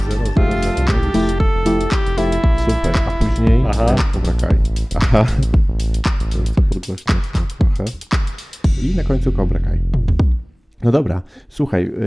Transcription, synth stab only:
0.36 1.11 F3 medium
0.36 1.11 A3 medium
0.36 1.12 G4 medium
0.36 1.12 E5 medium
1.14 1.30 F3 medium
1.14 1.30 A3 medium
1.14 1.30 E4 medium
1.14 1.30 G4 medium
1.66 1.82 F3 loud
1.66 1.82 A3 medium
1.66 1.82 E4 medium
1.66 1.82 G4 loud
2.17 2.33 F3 medium
2.17 2.33 A3 medium
2.17 2.34 E4 medium
2.17 2.34 G4 medium

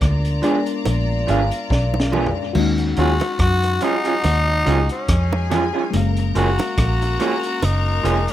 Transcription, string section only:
0.00 2.51 F4 medium
0.00 2.51 D5 medium
0.00 2.51 A#5 medium
2.56 5.05 F#4 medium
2.56 5.05 F#5 medium
5.09 5.91 G#4 medium
5.09 5.91 G#5 medium
5.93 8.33 A#4 medium
5.93 8.33 A#5 medium

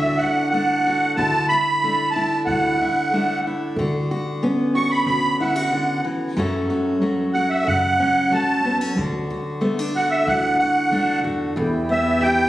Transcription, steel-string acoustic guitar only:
0.00 1.17 A2 medium
0.00 1.17 D3 medium
0.00 0.52 A3 medium
0.00 0.52 D4 soft
0.00 0.20 F#4 medium
0.21 0.86 F#4 medium
0.53 1.14 A3 medium
0.53 1.22 D4 medium
0.87 1.18 F#4 medium
1.18 3.77 D3 medium
1.18 1.50 E4 medium
1.51 2.15 E4 medium
1.83 3.12 A3 medium
1.83 3.13 D4 medium
2.16 2.80 E4 medium
2.48 3.77 A2 medium
2.82 3.45 E4 medium
3.13 3.74 A3 medium
3.13 3.74 D4 medium
3.47 3.78 E4 medium
3.79 5.06 D3 medium
3.79 4.11 F#4 medium
4.11 4.75 F#4 medium
4.43 6.33 B3 medium
4.43 6.34 C#4 medium
4.75 5.40 F#4 medium
5.08 5.71 D3 medium
5.40 5.56 E4 medium
5.56 6.37 F#4 soft
5.72 6.04 D3 medium
6.04 6.37 E3 medium
6.37 8.93 F#2 medium
6.37 7.01 F#3 medium
6.37 7.02 A3 medium
6.37 7.99 C#4 medium
6.37 6.70 F#4 medium
6.70 7.34 F#4 medium
7.01 8.31 F#3 medium
7.01 8.31 A3 medium
7.35 8.98 F#4 medium
7.67 8.32 C#3 medium
8.00 8.64 C#4 medium
8.31 8.97 F#3 medium
8.31 8.93 A3 medium
8.65 8.81 B3 medium
8.81 8.97 C#4 soft
8.97 11.57 D3 medium
8.97 9.29 F#4 medium
9.30 9.95 F#4 medium
9.61 10.91 A3 medium
9.61 9.79 B3 medium
9.79 10.91 D4 medium
9.96 10.59 F#4 medium
10.27 11.57 A2 medium
10.60 11.23 F#4 medium
10.92 11.53 A3 medium
10.92 11.53 D4 medium
11.24 11.53 F#4 medium
11.56 12.49 E2 medium
11.89 12.49 B3 medium
12.21 12.49 E3 medium
12.21 12.49 G4 medium

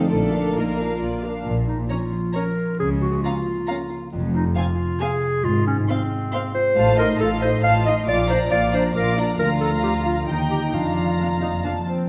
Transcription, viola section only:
0.09 0.30 A#3 soft
0.09 0.30 F4 soft
0.32 0.55 D4 soft
0.32 0.55 A#4 soft
0.54 0.77 A#3 soft
0.54 0.77 F4 soft
0.77 1.00 D4 soft
0.77 1.00 A#4 soft
1.00 1.21 A#3 soft
1.00 1.21 F4 soft
1.23 1.45 D4 soft
1.23 1.46 A#4 soft
1.91 1.99 C#4 soft
2.35 2.43 C#4 soft
3.25 3.33 C#4 soft
3.70 3.78 C#4 soft
4.57 4.65 C4 soft
5.01 5.09 C4 medium
5.89 5.97 C4 medium
6.33 6.41 C4 medium
6.77 6.97 F4 soft
6.99 7.20 D#4 soft
7.21 7.42 F4 soft
7.43 7.64 D#4 soft
7.64 7.84 F4 medium
7.86 8.08 D#4 medium
8.07 8.28 F4 soft
8.29 8.51 D4 soft
8.52 8.73 F4 soft
8.74 8.96 D4 soft
8.95 9.16 F4 soft
9.18 9.40 D4 soft
9.39 10.24 F4 medium
10.28 10.74 D#4 soft
10.73 11.14 D4 soft
11.19 11.27 D4 soft
11.41 11.49 D#4 soft
11.65 11.73 D4 soft
11.87 12.08 C4 soft

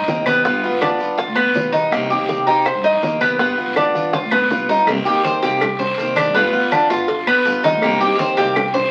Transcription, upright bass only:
0.00 0.16 A#1 medium
0.17 0.44 C2 medium
0.45 0.71 G1 loud
0.73 0.89 G1 medium
0.90 1.26 G2 medium
1.27 1.45 D2 loud
1.46 1.63 F1 medium
1.64 1.91 B1 medium
1.92 2.18 C2 loud
2.19 2.36 C2 medium
2.37 2.73 C3 medium
2.75 2.93 G2 loud
2.93 3.11 A#1 medium
3.12 3.38 C2 medium
3.39 3.66 G1 loud
3.67 3.85 G1 medium
3.85 4.21 G2 medium
4.23 4.41 D2 loud
4.42 4.59 F1 medium
4.59 4.86 B1 medium
4.87 4.96 C2 loud
4.97 5.14 G2 medium
5.42 5.95 C2 loud
5.98 6.24 C2 medium
6.25 6.33 G2 loud
6.34 6.43 G1 loud
6.44 6.61 D2 medium
6.90 7.42 G1 loud
7.45 7.72 G1 medium
7.73 7.82 D2 loud
7.82 7.91 C2 loud
7.92 8.09 G2 loud
8.38 8.90 C2 medium

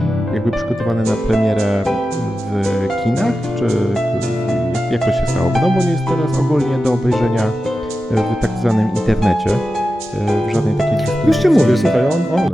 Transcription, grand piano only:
0.00 0.32 E5 loud
0.27 0.52 C5 medium
0.53 0.80 D5 medium
0.80 1.34 C5 medium
1.33 1.87 E5 medium
1.86 2.94 G5 medium
2.90 3.92 F5 medium
3.96 4.47 E5 medium
4.49 4.76 E5 medium
4.75 5.02 F5 medium
5.01 5.56 E5 loud
5.55 6.09 G5 loud
6.07 7.15 B5 medium
7.12 8.20 A5 medium
8.17 8.71 G5 medium
8.71 9.24 A5 medium
9.22 9.71 G#5 loud
9.75 10.24 G#5 medium
10.28 10.82 G5 medium
10.80 11.34 E5 medium
11.32 11.86 D5 medium
11.85 12.39 E5 medium
12.37 12.48 G5 medium

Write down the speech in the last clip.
jakby przygotowany na premierę w kinach, czy jak, jak to się stało? No bo nie jest teraz ogólnie do obejrzenia w tak zwanym internecie w żadnej takiej dystrybucji. Już Ci mówię, słuchaj, on, on